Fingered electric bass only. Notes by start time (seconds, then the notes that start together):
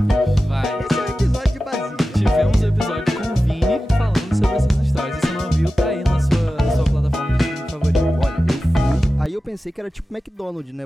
0.27 G1
0.37 G#1
0.80 muted fingered electric bass stroke
1.08 muted fingered electric bass stroke
1.20 B1
2.16 G#2
2.42 G1
2.54 G#1
2.97 muted fingered electric bass stroke
3.24 muted fingered electric bass stroke
3.36 B1
3.90 G#1
4.32 G#2
4.59 C2
4.70 C#2
5.13 muted fingered electric bass stroke
5.40 muted fingered electric bass stroke
5.51 D#2
6.06 C#2
6.32 G#1
6.60 B1
6.74 C2
6.86 C#2
7.29 B1
7.68 muted fingered electric bass stroke
7.83 E2
7.96 D#2
8.38 E2
8.64 E2
8.77 B1
8.91 C2
9.03 C#2